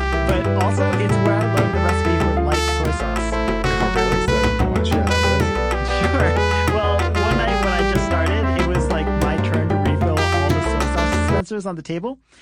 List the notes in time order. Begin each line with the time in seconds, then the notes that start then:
Already playing: C2
0.00 G4
0.12 E3 E4 E5, high bongo, high conga, high timbale
0.29 E4, high bongo, high conga, low timbale
0.44 G2 G3 G4 B4, high bongo, high conga, high timbale
0.61 D4, high bongo, high conga, high timbale
0.77 G3 D4 G4 B4, high conga
0.93 A2, high bongo, low bongo, high conga, high timbale, low timbale
1.09 G3 E4 G4 A4, high bongo, high conga, high timbale
1.25 E3 E4 E5, high bongo, high conga
1.41 E3 E4 G4 E5, high conga, high timbale
1.57 high bongo, high conga, high timbale, low timbale
1.73 E2 G3 G4 A4, high bongo, high conga
1.89 high bongo, high timbale
2.05 E2 E3 E4 E5, high bongo, high conga, high timbale
2.20 D2 G3 G4 A4, high bongo, low bongo, high conga, high timbale, low timbale
2.36 F3 F4 F5, high bongo
2.52 A4, high bongo, high conga, high timbale
2.68 F3 F4 F5, high bongo, high conga, high timbale
2.84 F4, high bongo, high conga, low timbale
2.99 A1 A3 A4 C5, high bongo, high conga, high timbale
3.16 E4, high bongo, high conga, high timbale
3.31 A3 E4 A4 C5, high conga
3.48 F#1, high bongo, low bongo, high conga, high timbale, low timbale
3.63 A3 F#4 A4 C5, high bongo, high conga, high timbale
3.80 F#3 F#4 F#5, high bongo, high conga
3.96 F#3 F#4 A4 F#5, high conga, high timbale
4.12 high bongo, high conga, high timbale, low timbale
4.27 B1 A3 A4 B4, high bongo, high conga
4.44 high bongo, low conga, high timbale
4.59 F#3 F#4 F#5, high bongo, low conga, high timbale
4.75 E2 A3 A4 B4, high bongo, low bongo, high timbale, low timbale
4.91 G3 G4 G5, high bongo, low conga
5.07 B4, high bongo, high conga, high timbale
5.23 G3 G4 G5, high bongo, high conga, high timbale
5.39 A4, high bongo, high conga, low timbale
5.55 B1 B3 B4 D5, high bongo, high conga, high timbale
5.71 G4, high bongo, high conga, high timbale
5.88 B3 G4 B4 D5, high conga
6.03 E2, high bongo, low bongo, high conga, high timbale, low timbale
6.19 B3 A4 B4 D5, high bongo, high conga, high timbale
6.35 G#3 G#4 B4 G#5, high bongo, high conga
6.51 G#3 G#4 G#5, high conga, high timbale
6.68 G#4, high bongo, high conga, high timbale, low timbale
6.83 E2 B3 B4 D5, high bongo, high conga
6.99 F4, high bongo, high conga, high timbale
7.15 G#3 F4 G#4 G#5, high bongo, high conga, high timbale
7.30 A1 B3 B4 D5, high bongo, low bongo, high conga, high timbale, low timbale
7.46 G3 G4 G#4 G5, high bongo
7.63 G4, high bongo, high conga, high timbale
7.78 G3 G4 G5, high bongo, high conga, high timbale
7.95 E4, high bongo, high conga, low timbale
8.10 E2 C4 C5 E5, high bongo, high conga, high timbale
8.26 D4, high bongo, high conga, high timbale
8.43 C4 C5 E5, high conga
8.58 C2 E4, high bongo, low bongo, high conga, high timbale, low timbale
8.74 A#3 D4 A#4 C5, high bongo, high conga, high timbale
8.90 G3 G4 G5, high bongo, high timbale
9.06 G3 G4 G5, high conga
9.22 high bongo, high conga, high timbale
9.38 G2 A#3 A#4 C5, high bongo, high conga, low timbale
9.54 high bongo, high conga, low timbale
9.69 G2 G3 G4 G5, high bongo, high conga, low timbale
9.85 F2 A#3 A#4 C5, high bongo, low bongo, high conga, low timbale
10.01 F3 F4 F5, high bongo, high conga, low timbale
10.17 G4, high bongo, high conga, high timbale, maracas
10.32 F3 F4 F5, high bongo, high conga, high timbale
10.49 E4, high bongo, high conga, low timbale, maracas
10.64 C2 A3 A4 C5, high bongo, high conga, high timbale, maracas
10.80 D4, high bongo, high conga, high timbale, maracas
10.96 A3 D4 A4 C5, high conga, maracas
11.12 E2, high bongo, low bongo, high conga, high timbale, low timbale, maracas
11.28 G#3 E4 G#4 B4, high bongo, high conga, high timbale, maracas